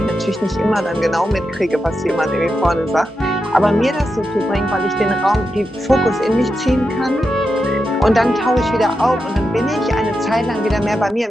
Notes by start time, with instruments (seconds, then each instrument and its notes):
Already playing: tuba A1, flugelhorn C5
0.00 clarinet A4
0.07 snare
0.16 euphonium A3 C#4, snare
0.26 snare
0.34 clarinet F#4, flugelhorn A4, snare
0.43 snare
0.51 tuba F#1, clarinet F#4, flugelhorn A4, kick
0.75 clarinet G#4, flugelhorn C5, snare
0.84 snare
0.91 tuba C#2, clarinet A4, flugelhorn C#5, snare
1.15 clarinet F#4, flugelhorn A4, snare
1.23 snare
1.31 tuba F#1, clarinet A4, flugelhorn C5, kick
1.52 snare
1.67 euphonium A3 C#4, snare
1.85 tuba F#1, clarinet F#4, flugelhorn A4, kick
2.07 euphonium A3 C#4, clarinet G#4, flugelhorn C5, snare
2.17 snare
2.25 tuba C#2, clarinet A4, flugelhorn C#5, snare
2.46 euphonium A3 C#4, clarinet G#4, flugelhorn C5, snare
2.56 snare
2.63 tuba F#1, clarinet A4, flugelhorn C#5, kick
2.85 euphonium A3 C#4, snare
3.04 snare
3.17 tuba A1, clarinet C#4, flugelhorn F#4, kick
3.41 clarinet E4, flugelhorn G#4, snare
3.52 snare
3.58 tuba E2, clarinet E4, flugelhorn A4, snare
3.80 clarinet D#4, flugelhorn F#4, snare
3.92 snare
3.99 tuba A1, clarinet E4, flugelhorn G#4, kick
4.19 clarinet E4, flugelhorn A4, snare
4.38 euphonium A3 C#4, snare
4.54 tuba F#1, clarinet C#4, flugelhorn F#4, kick
4.67 snare
4.78 snare
4.94 tuba C#2, snare
5.07 snare
5.17 snare
5.27 snare
5.34 tuba F#1, kick
5.45 snare
5.55 snare
5.64 snare
5.72 euphonium A3 C#4, snare
5.82 snare
5.89 tuba F#1, clarinet C#4, flugelhorn F#4, kick
6.09 clarinet E4, flugelhorn G#4, snare
6.21 snare
6.29 tuba C#2, clarinet F#4, flugelhorn A4, snare
6.51 clarinet D#4, flugelhorn F#4, snare
6.61 snare
6.67 tuba F#1, clarinet C#4, flugelhorn G#4, kick
6.88 clarinet F#4, flugelhorn A4, snare
7.05 euphonium A3 C#4, clarinet G#4, flugelhorn C5, snare
7.19 tuba F#1, clarinet C5, flugelhorn D#5
7.23 clarinet A4, flugelhorn C#5, kick
7.44 euphonium A3 C#4, clarinet G#4, flugelhorn C5, snare
7.55 snare
7.62 tuba C#2, clarinet A4, flugelhorn C#5, snare
7.83 euphonium A3 C#4, clarinet F#4, flugelhorn A4, snare
8.01 tuba F#1, clarinet C#4, flugelhorn G#4, kick
8.10 clarinet D#4, flugelhorn F#4
8.17 clarinet E4, flugelhorn G#4
8.22 euphonium A3 C#4, snare
8.40 clarinet D#4, flugelhorn F#4, snare
8.55 tuba A1, flugelhorn D#4, kick
8.59 clarinet A3
8.79 clarinet C#4, flugelhorn E4, snare
8.89 snare
8.95 tuba E2, clarinet C#4, flugelhorn F#4, snare
9.00 clarinet C#4, flugelhorn E4
9.06 clarinet D#4, flugelhorn F#4
9.18 clarinet C4, flugelhorn D#4, snare
9.27 snare
9.34 tuba A1, clarinet C#4, flugelhorn E4, kick
9.54 clarinet D#4, flugelhorn F#4, snare
9.72 euphonium A3 C#4, clarinet E4, flugelhorn G#4, snare
9.90 tuba A1, clarinet E4, flugelhorn A4, kick
10.03 snare
10.12 euphonium A3 C#4, clarinet E4, flugelhorn G#4, snare
10.29 tuba E2, clarinet E4, flugelhorn A4, snare
10.42 snare
10.51 euphonium A3 C#4, clarinet D#4, flugelhorn F#4, snare
10.62 snare
10.70 tuba A1, clarinet C#4, flugelhorn E4, kick
10.81 snare
10.89 euphonium A3 C#4, snare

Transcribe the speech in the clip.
ich natürlich nicht immer dann genau mitkriege, was jemand irgendwie vorne sagt. Aber mir das so viel bringt, weil ich den Raum, die Fokus in mich ziehen kann und dann tauche ich wieder auf und dann bin ich eine Zeit lang wieder mehr bei mir.